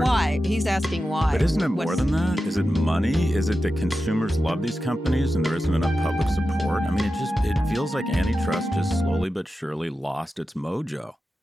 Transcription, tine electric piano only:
\new Staff \with { instrumentName = "Tine electric piano" } { \time 4/4 \key aes \lydian \tempo 4 = 78 <aes ces' c' g'>4. r4 <aes c' ees'>4 <aes c' g'>8 | <ees d' f' g'>4. r4 <ees d' f' aes' bes'>4 <ees d' f' bes'>8 | <g aes c' f'>4. r4 <aes c' bes'>4 <aes c' bes'>8 | }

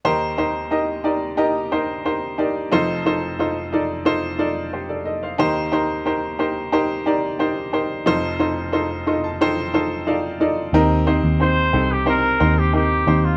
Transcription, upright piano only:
<<
  \new Staff \with { instrumentName = "Upright piano" } { \time 4/4 \key ees \lydian \tempo 4 = 90 << { r1 | r2. <g' c''>16 <a' d''>16 <a' ees''>16 <c'' f''>16~ | <c'' f''>16 r2. r8. | r4. c'''16 a''16 g''8 a''8 f''8 ees''8 |
r1 | } \\ { <ees' g' bes' c''>8 <ees' g' bes' c''>8 <ees' g' bes' ees''>8 <ees' g' bes' d''>8 <ees' g' bes' ees''>8 <ees' g' bes' c''>8 <ees' g' bes' c''>8 <ees' g' bes' d''>8 | <ees' f' a' c''>8 <ees' f' a' c''>8 <ees' f' a' c''>8 <ees' f' a' d''>8 <ees' f' a' c''>8 <ees' f' a' d''>8 r4 | <ees' g' bes' c''>8 <ees' g' bes' c''>8 <ees' g' bes' c''>8 <ees' g' bes' c''>8 <ees' g' bes' c''>8 <ees' g' bes' d''>8 <ees' g' bes' c''>8 <ees' g' bes' c''>8 | <ees' f' a' c''>8 <ees' f' a' c''>8 <ees' f' a' c''>8 <ees' f' a' ees''>8 <ees' f' a' c''>8 <ees' f' a' c''>8 <ees' f' a' d''>8 <ees' f' a' d''>8 |
<c' ees' g' bes'>8 <c' ees' g' c''>8 <c' ees' g' c''>8 <c' ees' g' a'>8 <c' ees' g' c''>8 <c' ees' g' c''>8 <c' ees' g' bes'>8 <c' ees' g' c''>8 | } >> }
  \new Staff \with { instrumentName = "Upright piano" } { \clef bass \time 4/4 \key ees \lydian <ees, ees>1 | <f,, f,>1 | <ees, ees>1 | <f,, f,>1 |
ees4. r2 r8 | }
>>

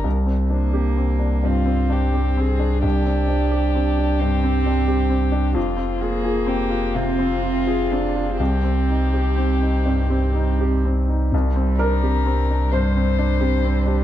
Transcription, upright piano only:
\new Staff \with { instrumentName = "Upright piano" } { \time 6/8 \key f \dorian \tempo 4. = 43 << { r2. | r2. | r2. | r2. |
r8 bes'4 c''4. | } \\ { c,16 c'16 d'16 g'16 c'16 d'16 g,16 c'16 d'16 g'16 c'16 d'16 | c,16 c'16 d'16 g'16 c'16 d'16 g,16 c'16 d'16 g'16 c'16 d'16 | f,16 c'16 f'16 aes'16 c'16 f'16 c16 c'16 f'16 aes'16 c'16 f'16 | c,16 c'16 ees'16 g'16 c'16 ees'16 g,16 c'16 ees'16 g'16 c'16 ees'16 |
c,16 c'16 d'16 g'16 c'16 d'16 g,16 c'16 d'16 g'16 c'16 d'16 | } >> }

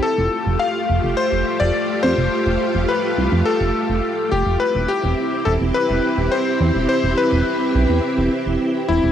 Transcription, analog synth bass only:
\new Staff \with { instrumentName = "Analog synth bass" } { \clef bass \time 4/4 \key f \lydian \tempo 4 = 105 r16 f,,16 r16 f,,16 r8 f,,16 f,,16 r16 f,,16 r16 f,,16 r8 f,16 f,,16 | r16 f,,16 r16 f,,16 r8 c,16 f,16 r16 f,,16 r16 f,,16 r8 f,,16 f,,16 | r16 e,,16 r16 e,,16 r8 e,,16 e,,16 r16 e,,16 r16 e,,16 r8 e,16 e,,16 | r16 e,,16 r16 e,,16 r8 b,,16 e,16 r16 e,,16 r16 e,,16 r8 e,,16 e,,16 | }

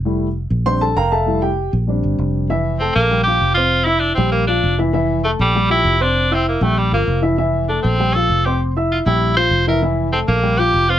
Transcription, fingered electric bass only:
\new Staff \with { instrumentName = "Fingered electric bass" } { \clef bass \time 4/4 \key f \major \tempo 4 = 197 f,,4. bes,,4. f,,4~ | f,,4. bes,,4 g,,8 f,,4~ | f,,4. bes,,4. f,,4~ | f,,4. bes,,4. f,,4~ |
f,,4. bes,,4. f,,4~ | f,,4. bes,,4 g,,8 f,,4~ | f,,4. bes,,4. f,,4~ | f,,4. bes,,4. f,,4~ |
f,,4. bes,,4. f,,4 | }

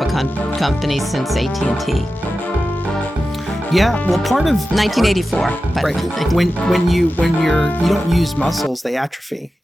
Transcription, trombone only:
\new Staff \with { instrumentName = "Trombone" } { \time 4/4 \key d \minor \tempo 4 = 194 f'4 d'4 d'4 a4 | a8 g4 a4. e'8 f'8~ | f'4 d'4 d'4 e'8.~ e'32 e'32 | d'8 d'4 g'2 r8 |
r1 | r2. e'8 f'8~ | f'4 d'8 d'2~ d'8 | }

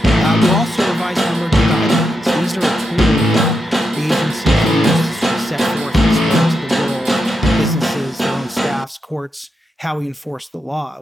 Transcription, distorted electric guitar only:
\new Staff \with { instrumentName = "Distorted electric guitar" } { \clef bass \time 4/4 \key c \major \tempo 4 = 163 <a, e a>8 <a, e a>8 r2. | <a, e a>8 <a, e a>8 r2. | <a, e a>8 <a, e a>8 r2. | <a, e a>8 <a, e a>8 r2. |
<a, e a>8 <a, e a>8 r2. | <a, e a>8 r2. r8 | }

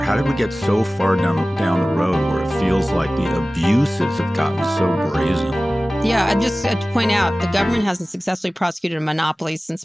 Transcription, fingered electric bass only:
\new Staff \with { instrumentName = "Fingered electric bass" } { \clef bass \time 4/4 \key c \mixolydian \tempo 4 = 159 c,4. g,4. g,4~ | g,4. d,4. c,4~ | c,4. g,4. g,4~ | g,4. d,4. c,4~ |
c,4. g,4. f,4 | f,,8 r2. r8 | }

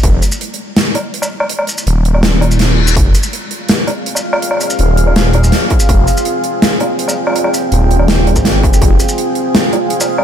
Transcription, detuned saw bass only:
\new Staff \with { instrumentName = "Detuned saw bass" } { \clef bass \time 4/4 \key f \minor \tempo 4 = 164 f,,8 r2. r8 | r4 ees,,4. ees,,4. | f,,8 r2. r8 | r4 ees,,2 r4 |
f,,8 r2. r8 | r4 ees,,4.~ ees,,16 aes,,8. f,,8 | f,,8 r2. r8 | }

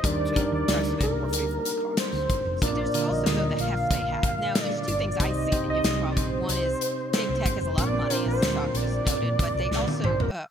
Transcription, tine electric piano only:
<<
  \new Staff \with { instrumentName = "Tine electric piano" } { \time 4/4 \key bes \mixolydian \tempo 4 = 93 <d' ees' g' bes'>8 <d' ees' g' bes'>4. r2 | <bes d' f' bes'>8 <d bes f' bes'>4. r2 | <c' ees' g' c''>8 <c' ees' g' c''>4. r2 | <c' d' f' bes'>8 <c' d' f' bes'>4. r2 | }
  \new Staff \with { instrumentName = "Tine electric piano" } { \clef bass \time 4/4 \key bes \mixolydian g4. r2 r8 | bes,4. r2 r8 | c4. r2 r8 | bes,4. r2 r8 | }
>>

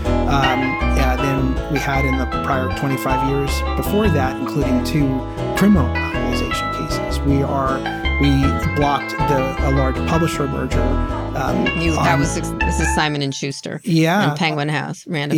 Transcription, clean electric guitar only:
\new Staff \with { instrumentName = "Clean electric guitar" } { \time 4/4 \key a \major \tempo 4 = 158 r4 <gis'' c'''>8 <gis'' c'''>8 <d'' g''>8 <d'' g''>8 <b' e''>8 cis''8 | r8 g''8 c'''8 g''8 e''8 c''8 g''8 c''8 | a'8 g'8 c''8 g'8 e'8 e'4.~ | e'4. r4 cis''4 b'8 |
cis''8 cis''8 e''2 r4 | r8 g''8 c'''8 g''8 e''8 c''8 g''8 c''8 | a'8 g'8 c''8 g'8 e'8 e'4.~ | e'4. r4 cis''4 b'8 |
r4 a''8 a''8 r2 | }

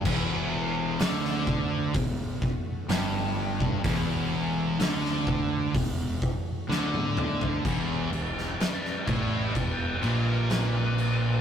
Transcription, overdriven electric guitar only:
\new Staff \with { instrumentName = "Overdriven electric guitar" } { \clef bass \time 4/4 \key e \minor \tempo 4 = 63 e,4 d4 e,8 r8 g,4 | e,4 d4 e,8 r8 d4 | e,8 e,8 r8 a,8 e,8 ais,4. | }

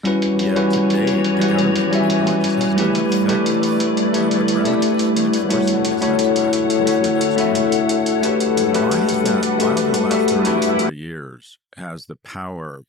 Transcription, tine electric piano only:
\new Staff \with { instrumentName = "Tine electric piano" } { \time 4/4 \key e \dorian \tempo 4 = 176 <g cis' e' fis' b'>4. <g cis' e' fis' b'>8 r2 | <g cis' e' fis' b'>4. <g cis' e' fis' e''>2~ <g cis' e' fis' e''>8 | <a d' e' g' b'>4. <a d' e' g' b'>8 r2 | <a d' e' g' b'>4. <a d' e' g' d''>2 r8 |
<a d' e' fis' cis''>4. <a d' e' fis' cis''>8 r2 | <a d' e' fis' cis''>4. <a d' e' fis' e''>2~ <a d' e' fis' e''>8 | <a d' fis' g' b'>4. <a d' fis' g' b'>8 r2 | <a d' fis' g' b'>4. <a d' fis' g' e''>4 <a d' fis' g' b'>4. | }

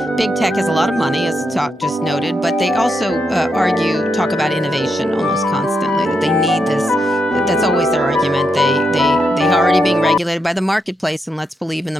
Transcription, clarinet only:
\new Staff \with { instrumentName = "Clarinet" } { \time 4/4 \key g \major \tempo 4 = 142 b4 b2~ b8 r8 | b4 b4 c'2 | d'4 e'2 d'4 | d'4 e'4 d'4 c'4 |
d'4 g'4 g'8 e'4 r8 | d'1 | }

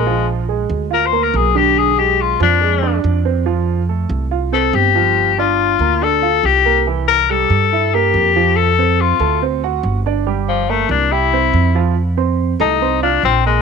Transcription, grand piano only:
\new Staff \with { instrumentName = "Grand piano" } { \time 4/4 \key g \minor \tempo 4 = 141 <f f'>4 <aes aes'>4 <f' f''>8 <bes bes'>4 <d d'>8~ | <d d'>8 <gis gis'>4 <f f'>8 <gis gis'>8 <d' d''>4 <c' c''>8 | <f f'>4 <a a'>4 <f' f''>8 <c' c''>4 <f f'>8~ | <f f'>8 <d' d''>4 <bes bes'>8 <d' d''>8 <f' f''>4 <bes bes'>8 |
<e e'>4 <g g'>4 <e' e''>8 <bes bes'>4 <f f'>8~ | <f f'>8 <c' c''>4 <a a'>8 <c' c''>8 <fis' fis''>4 <d' d''>8 | <g g'>4 <bes bes'>4 <g' g''>8 <c' c''>4 <f f'>8 | r8 <c' c'' c'''>4 <a a' a''>8 <c' c'' c'''>8 <f' f'' f'''>4 <bes bes' bes''>8 | }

